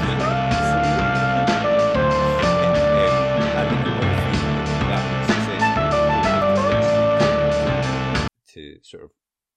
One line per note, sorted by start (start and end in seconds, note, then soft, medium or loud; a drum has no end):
0.00 0.48 C2 loud
0.00 0.50 C3 loud
0.00 8.28 A3 medium
0.00 8.28 D4 medium
0.00 8.28 F#4 medium
0.00 8.28 A4 medium
0.00 kick medium
0.20 1.59 F5 medium
0.20 closed hi-hat medium
0.51 0.96 D1 medium
0.51 0.98 D2 loud
0.51 kick loud
0.51 closed hi-hat medium
0.83 closed hi-hat medium
0.99 1.44 C2 loud
0.99 1.46 C3 loud
0.99 kick loud
1.15 closed hi-hat medium
1.46 1.91 A1 medium
1.46 1.94 A2 medium
1.46 snare loud
1.46 closed hi-hat medium
1.64 1.94 D5 loud
1.79 closed hi-hat medium
1.94 2.39 D1 medium
1.94 2.41 D2 loud
1.94 2.41 C5 medium
1.94 kick medium
2.11 closed hi-hat medium
2.42 2.72 F1 medium
2.42 2.73 F2 medium
2.42 3.66 D5 loud
2.42 kick loud
2.42 closed hi-hat loud
2.73 3.04 D1 medium
2.73 3.04 D2 loud
2.73 kick loud
2.73 closed hi-hat medium
3.05 3.36 C2 medium
3.05 3.36 C3 medium
3.05 closed hi-hat medium
3.36 3.68 D1 medium
3.36 3.68 D2 medium
3.36 snare medium
3.69 3.85 C2 loud
3.69 3.84 C3 loud
3.69 high tom medium
3.85 4.01 A1 medium
3.85 4.00 A2 medium
3.85 mid tom medium
4.01 4.31 C2 medium
4.01 4.32 C3 loud
4.01 mid tom loud
4.18 floor tom medium
4.33 4.78 D1 medium
4.33 4.80 D2 loud
4.33 kick loud
4.33 closed hi-hat medium
4.66 closed hi-hat medium
4.81 5.25 C2 medium
4.81 5.27 C3 loud
4.81 kick loud
4.96 closed hi-hat medium
5.28 5.73 A1 medium
5.28 5.75 A2 medium
5.28 snare loud
5.28 closed hi-hat medium
5.59 5.76 A5 loud
5.59 closed hi-hat medium
5.76 6.21 D1 loud
5.76 6.23 D2 medium
5.76 5.92 E5 medium
5.76 kick medium
5.91 6.07 D5 medium
5.91 closed hi-hat medium
6.09 6.24 A5 medium
6.23 6.69 G1 medium
6.23 6.71 G2 loud
6.23 6.40 E5 loud
6.23 kick medium
6.23 closed hi-hat medium
6.42 6.56 D5 medium
6.55 7.80 D5 loud
6.55 closed hi-hat medium
6.72 7.16 A1 medium
6.72 7.19 A2 loud
6.72 kick loud
6.88 closed hi-hat medium
7.19 7.64 D1 medium
7.19 7.66 D2 loud
7.19 snare loud
7.19 closed hi-hat medium
7.51 closed hi-hat medium
7.67 8.12 C2 medium
7.67 8.14 C3 medium
7.67 kick medium
7.83 closed hi-hat medium
8.14 8.28 D1 medium
8.14 8.28 D2 medium
8.14 kick loud
8.14 closed hi-hat loud